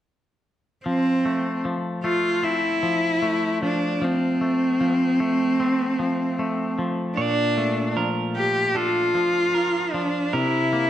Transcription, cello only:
0, 0, Header, 1, 2, 480
1, 0, Start_track
1, 0, Key_signature, -1, "major"
1, 0, Tempo, 789474
1, 522, Time_signature, 4, 2, 24, 8
1, 6622, End_track
2, 0, Start_track
2, 0, Title_t, "Cello"
2, 0, Program_c, 0, 42
2, 520, Note_on_c, 0, 60, 57
2, 978, Note_off_c, 0, 60, 0
2, 1243, Note_on_c, 0, 65, 53
2, 1483, Note_on_c, 0, 64, 58
2, 1492, Note_off_c, 0, 65, 0
2, 2204, Note_off_c, 0, 64, 0
2, 2211, Note_on_c, 0, 62, 46
2, 2457, Note_on_c, 0, 60, 51
2, 2466, Note_off_c, 0, 62, 0
2, 4130, Note_off_c, 0, 60, 0
2, 4362, Note_on_c, 0, 62, 67
2, 4817, Note_off_c, 0, 62, 0
2, 5086, Note_on_c, 0, 67, 60
2, 5325, Note_on_c, 0, 65, 62
2, 5334, Note_off_c, 0, 67, 0
2, 6041, Note_on_c, 0, 62, 49
2, 6050, Note_off_c, 0, 65, 0
2, 6283, Note_on_c, 0, 64, 65
2, 6293, Note_off_c, 0, 62, 0
2, 6622, Note_off_c, 0, 64, 0
2, 6622, End_track
0, 0, End_of_file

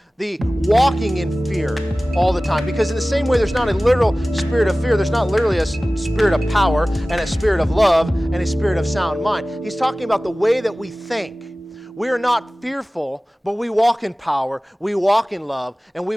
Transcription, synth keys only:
0, 0, Header, 1, 2, 480
1, 0, Start_track
1, 0, Key_signature, -1, "minor"
1, 0, Tempo, 451128
1, 439, Time_signature, 4, 2, 24, 8
1, 13543, End_track
2, 0, Start_track
2, 0, Title_t, "Synth keys"
2, 0, Program_c, 0, 88
2, 417, Note_on_c, 0, 53, 67
2, 437, Note_on_c, 0, 60, 63
2, 461, Note_on_c, 0, 64, 79
2, 647, Control_c, 0, 64, 127
2, 776, Note_off_c, 0, 53, 0
2, 789, Note_on_c, 0, 53, 79
2, 792, Note_off_c, 0, 60, 0
2, 804, Note_off_c, 0, 64, 0
2, 830, Note_on_c, 0, 60, 70
2, 874, Note_on_c, 0, 64, 87
2, 2318, Note_off_c, 0, 53, 0
2, 2338, Note_off_c, 0, 60, 0
2, 2340, Note_on_c, 0, 58, 68
2, 2359, Note_on_c, 0, 60, 65
2, 2360, Note_off_c, 0, 64, 0
2, 2372, Control_c, 0, 64, 0
2, 2380, Note_on_c, 0, 62, 78
2, 2574, Control_c, 0, 64, 127
2, 2693, Note_off_c, 0, 58, 0
2, 2706, Note_on_c, 0, 58, 84
2, 2713, Note_off_c, 0, 60, 0
2, 2724, Note_off_c, 0, 62, 0
2, 2747, Note_on_c, 0, 60, 74
2, 2790, Note_on_c, 0, 62, 87
2, 4236, Note_off_c, 0, 58, 0
2, 4257, Note_off_c, 0, 60, 0
2, 4259, Note_on_c, 0, 53, 75
2, 4279, Note_off_c, 0, 62, 0
2, 4280, Note_on_c, 0, 60, 68
2, 4292, Control_c, 0, 64, 0
2, 4301, Note_on_c, 0, 64, 80
2, 4477, Control_c, 0, 64, 127
2, 4609, Note_off_c, 0, 53, 0
2, 4622, Note_on_c, 0, 53, 84
2, 4633, Note_off_c, 0, 60, 0
2, 4644, Note_off_c, 0, 64, 0
2, 4663, Note_on_c, 0, 60, 74
2, 4707, Note_on_c, 0, 64, 91
2, 6154, Note_off_c, 0, 53, 0
2, 6175, Note_off_c, 0, 60, 0
2, 6176, Note_on_c, 0, 55, 70
2, 6197, Note_off_c, 0, 64, 0
2, 6197, Note_on_c, 0, 61, 72
2, 6216, Control_c, 0, 64, 0
2, 6219, Note_on_c, 0, 64, 86
2, 6420, Control_c, 0, 64, 127
2, 6533, Note_off_c, 0, 55, 0
2, 6546, Note_on_c, 0, 55, 88
2, 6552, Note_off_c, 0, 61, 0
2, 6563, Note_off_c, 0, 64, 0
2, 6590, Note_on_c, 0, 61, 77
2, 6631, Note_on_c, 0, 64, 96
2, 8055, Note_on_c, 0, 53, 77
2, 8076, Note_off_c, 0, 55, 0
2, 8098, Note_off_c, 0, 61, 0
2, 8119, Note_off_c, 0, 64, 0
2, 8120, Note_on_c, 0, 60, 71
2, 8135, Control_c, 0, 64, 0
2, 8185, Note_on_c, 0, 64, 84
2, 8241, Note_off_c, 0, 53, 0
2, 8276, Note_off_c, 0, 60, 0
2, 8310, Note_off_c, 0, 64, 0
2, 8342, Control_c, 0, 64, 127
2, 8534, Note_on_c, 0, 53, 79
2, 8598, Note_on_c, 0, 60, 78
2, 8660, Note_on_c, 0, 64, 90
2, 12334, Note_off_c, 0, 53, 0
2, 12398, Note_off_c, 0, 60, 0
2, 12460, Note_off_c, 0, 64, 0
2, 13543, End_track
0, 0, End_of_file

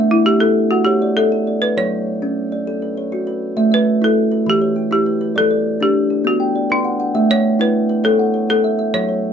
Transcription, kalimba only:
0, 0, Header, 1, 2, 480
1, 0, Start_track
1, 0, Tempo, 298954
1, 2842, Time_signature, 12, 3, 24, 8
1, 14971, End_track
2, 0, Start_track
2, 0, Title_t, "Kalimba"
2, 0, Program_c, 0, 108
2, 0, Note_on_c, 0, 57, 89
2, 0, Note_on_c, 0, 76, 75
2, 433, Note_off_c, 0, 57, 0
2, 671, Note_on_c, 0, 64, 82
2, 674, Note_off_c, 0, 76, 0
2, 1152, Note_on_c, 0, 78, 64
2, 1155, Note_off_c, 0, 64, 0
2, 1388, Note_on_c, 0, 73, 83
2, 1637, Note_on_c, 0, 74, 68
2, 1875, Note_off_c, 0, 73, 0
2, 1876, Note_off_c, 0, 78, 0
2, 1885, Note_on_c, 0, 76, 58
2, 2120, Note_on_c, 0, 69, 81
2, 2345, Note_off_c, 0, 74, 0
2, 2364, Note_on_c, 0, 74, 61
2, 2601, Note_off_c, 0, 69, 0
2, 2604, Note_off_c, 0, 76, 0
2, 2844, Note_on_c, 0, 73, 73
2, 2846, Note_on_c, 0, 54, 89
2, 3084, Note_off_c, 0, 74, 0
2, 3325, Note_off_c, 0, 54, 0
2, 3565, Note_off_c, 0, 73, 0
2, 3568, Note_on_c, 0, 61, 76
2, 4047, Note_off_c, 0, 61, 0
2, 4049, Note_on_c, 0, 74, 63
2, 4293, Note_on_c, 0, 69, 78
2, 4532, Note_on_c, 0, 71, 57
2, 4768, Note_off_c, 0, 74, 0
2, 4770, Note_off_c, 0, 69, 0
2, 4776, Note_on_c, 0, 73, 62
2, 5014, Note_on_c, 0, 66, 76
2, 5232, Note_off_c, 0, 71, 0
2, 5251, Note_on_c, 0, 71, 62
2, 5491, Note_off_c, 0, 66, 0
2, 5492, Note_off_c, 0, 73, 0
2, 5727, Note_on_c, 0, 57, 91
2, 5729, Note_on_c, 0, 76, 75
2, 5947, Note_off_c, 0, 76, 0
2, 5966, Note_on_c, 0, 76, 64
2, 5970, Note_off_c, 0, 71, 0
2, 6208, Note_off_c, 0, 57, 0
2, 6449, Note_on_c, 0, 64, 79
2, 6687, Note_off_c, 0, 76, 0
2, 6928, Note_on_c, 0, 71, 68
2, 6929, Note_off_c, 0, 64, 0
2, 7168, Note_on_c, 0, 52, 86
2, 7408, Note_off_c, 0, 71, 0
2, 7412, Note_on_c, 0, 73, 64
2, 7642, Note_on_c, 0, 67, 61
2, 7648, Note_off_c, 0, 52, 0
2, 7883, Note_on_c, 0, 64, 81
2, 8128, Note_on_c, 0, 71, 72
2, 8130, Note_off_c, 0, 73, 0
2, 8345, Note_off_c, 0, 71, 0
2, 8365, Note_off_c, 0, 64, 0
2, 8365, Note_off_c, 0, 67, 0
2, 8365, Note_on_c, 0, 71, 69
2, 8600, Note_on_c, 0, 74, 71
2, 8607, Note_on_c, 0, 55, 86
2, 8822, Note_off_c, 0, 74, 0
2, 8842, Note_on_c, 0, 74, 65
2, 8846, Note_off_c, 0, 71, 0
2, 9087, Note_off_c, 0, 55, 0
2, 9320, Note_on_c, 0, 62, 76
2, 9564, Note_off_c, 0, 74, 0
2, 9798, Note_on_c, 0, 69, 66
2, 9803, Note_off_c, 0, 62, 0
2, 10028, Note_on_c, 0, 59, 78
2, 10274, Note_on_c, 0, 79, 62
2, 10282, Note_off_c, 0, 69, 0
2, 10517, Note_off_c, 0, 59, 0
2, 10525, Note_on_c, 0, 74, 65
2, 10757, Note_on_c, 0, 71, 83
2, 10992, Note_on_c, 0, 78, 66
2, 10999, Note_off_c, 0, 79, 0
2, 11216, Note_off_c, 0, 78, 0
2, 11235, Note_on_c, 0, 78, 65
2, 11240, Note_off_c, 0, 71, 0
2, 11244, Note_off_c, 0, 74, 0
2, 11476, Note_on_c, 0, 57, 92
2, 11476, Note_on_c, 0, 76, 79
2, 11702, Note_off_c, 0, 76, 0
2, 11719, Note_off_c, 0, 78, 0
2, 11721, Note_on_c, 0, 76, 64
2, 11959, Note_off_c, 0, 57, 0
2, 12193, Note_on_c, 0, 64, 81
2, 12441, Note_off_c, 0, 76, 0
2, 12675, Note_on_c, 0, 71, 72
2, 12677, Note_off_c, 0, 64, 0
2, 12908, Note_on_c, 0, 73, 88
2, 13155, Note_on_c, 0, 78, 65
2, 13369, Note_off_c, 0, 73, 0
2, 13389, Note_on_c, 0, 73, 67
2, 13397, Note_off_c, 0, 71, 0
2, 13641, Note_on_c, 0, 69, 85
2, 13874, Note_on_c, 0, 76, 69
2, 13877, Note_off_c, 0, 78, 0
2, 14090, Note_off_c, 0, 76, 0
2, 14109, Note_on_c, 0, 76, 62
2, 14113, Note_off_c, 0, 73, 0
2, 14120, Note_off_c, 0, 69, 0
2, 14353, Note_on_c, 0, 73, 73
2, 14354, Note_on_c, 0, 54, 96
2, 14570, Note_off_c, 0, 73, 0
2, 14589, Note_on_c, 0, 73, 61
2, 14593, Note_off_c, 0, 76, 0
2, 14836, Note_off_c, 0, 54, 0
2, 14971, Note_off_c, 0, 73, 0
2, 14971, End_track
0, 0, End_of_file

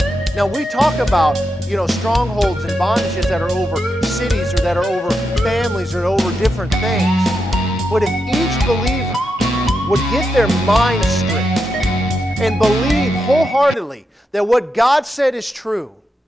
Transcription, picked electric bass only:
0, 0, Header, 1, 3, 480
1, 0, Start_track
1, 0, Key_signature, 6, "major"
1, 0, Tempo, 537634
1, 239, Time_signature, 4, 2, 24, 8
1, 12264, End_track
2, 0, Start_track
2, 0, Title_t, "Picked electric bass"
2, 0, Program_c, 0, 34
2, 0, Note_on_c, 0, 30, 87
2, 445, Note_off_c, 0, 30, 0
2, 711, Note_on_c, 0, 35, 81
2, 940, Note_off_c, 0, 35, 0
2, 961, Note_on_c, 0, 30, 77
2, 1173, Note_off_c, 0, 30, 0
2, 1178, Note_on_c, 0, 30, 83
2, 1413, Note_off_c, 0, 30, 0
2, 1421, Note_on_c, 0, 30, 71
2, 1655, Note_off_c, 0, 30, 0
2, 1662, Note_on_c, 0, 30, 75
2, 1896, Note_off_c, 0, 30, 0
2, 1920, Note_on_c, 0, 35, 82
2, 2145, Note_off_c, 0, 35, 0
2, 2161, Note_on_c, 0, 30, 84
2, 2382, Note_off_c, 0, 30, 0
2, 2387, Note_on_c, 0, 42, 90
2, 2619, Note_off_c, 0, 42, 0
2, 2626, Note_on_c, 0, 30, 68
2, 2859, Note_off_c, 0, 30, 0
2, 2878, Note_on_c, 0, 30, 93
2, 3105, Note_off_c, 0, 30, 0
2, 3111, Note_on_c, 0, 30, 75
2, 3342, Note_off_c, 0, 30, 0
2, 3354, Note_on_c, 0, 30, 69
2, 3576, Note_off_c, 0, 30, 0
2, 3582, Note_on_c, 0, 36, 86
2, 3817, Note_off_c, 0, 36, 0
2, 3839, Note_on_c, 0, 30, 79
2, 4289, Note_off_c, 0, 30, 0
2, 4542, Note_on_c, 0, 35, 78
2, 4777, Note_off_c, 0, 35, 0
2, 4803, Note_on_c, 0, 30, 74
2, 5016, Note_off_c, 0, 30, 0
2, 5021, Note_on_c, 0, 30, 83
2, 5256, Note_off_c, 0, 30, 0
2, 5269, Note_on_c, 0, 30, 72
2, 5498, Note_off_c, 0, 30, 0
2, 5503, Note_on_c, 0, 30, 72
2, 5737, Note_off_c, 0, 30, 0
2, 5754, Note_on_c, 0, 35, 81
2, 5983, Note_off_c, 0, 35, 0
2, 5996, Note_on_c, 0, 30, 88
2, 6219, Note_off_c, 0, 30, 0
2, 6225, Note_on_c, 0, 42, 88
2, 6457, Note_off_c, 0, 42, 0
2, 6477, Note_on_c, 0, 30, 68
2, 6704, Note_off_c, 0, 30, 0
2, 6719, Note_on_c, 0, 30, 86
2, 6944, Note_off_c, 0, 30, 0
2, 6956, Note_on_c, 0, 30, 71
2, 7183, Note_off_c, 0, 30, 0
2, 7201, Note_on_c, 0, 30, 73
2, 7425, Note_off_c, 0, 30, 0
2, 7431, Note_on_c, 0, 36, 88
2, 7660, Note_off_c, 0, 36, 0
2, 7681, Note_on_c, 0, 30, 86
2, 8127, Note_off_c, 0, 30, 0
2, 8393, Note_on_c, 0, 35, 80
2, 8620, Note_off_c, 0, 35, 0
2, 8642, Note_on_c, 0, 30, 75
2, 8864, Note_off_c, 0, 30, 0
2, 8882, Note_on_c, 0, 37, 84
2, 9327, Note_off_c, 0, 37, 0
2, 9363, Note_on_c, 0, 30, 82
2, 9584, Note_off_c, 0, 30, 0
2, 9605, Note_on_c, 0, 33, 83
2, 9825, Note_off_c, 0, 33, 0
2, 9845, Note_on_c, 0, 30, 90
2, 10065, Note_off_c, 0, 30, 0
2, 10073, Note_on_c, 0, 42, 90
2, 10298, Note_off_c, 0, 42, 0
2, 10312, Note_on_c, 0, 30, 66
2, 10538, Note_off_c, 0, 30, 0
2, 10564, Note_on_c, 0, 30, 88
2, 10784, Note_off_c, 0, 30, 0
2, 10796, Note_on_c, 0, 30, 72
2, 11020, Note_off_c, 0, 30, 0
2, 11032, Note_on_c, 0, 30, 74
2, 11257, Note_off_c, 0, 30, 0
2, 11275, Note_on_c, 0, 36, 85
2, 11498, Note_off_c, 0, 36, 0
2, 11518, Note_on_c, 0, 30, 86
2, 11740, Note_off_c, 0, 30, 0
2, 12264, End_track
3, 0, Start_track
3, 0, Title_t, "Muted picked electric bass strokes"
3, 472, Note_on_c, 9, 29, 37
3, 561, Note_off_c, 9, 29, 0
3, 8153, Note_on_c, 9, 29, 37
3, 8242, Note_off_c, 9, 29, 0
3, 12264, End_track
0, 0, End_of_file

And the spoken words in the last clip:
Now we talk about, you know, strongholds and bondages that are over cities or that are over families or over different things. But if each believer would get their mind straight and believe wholeheartedly that what God said is true,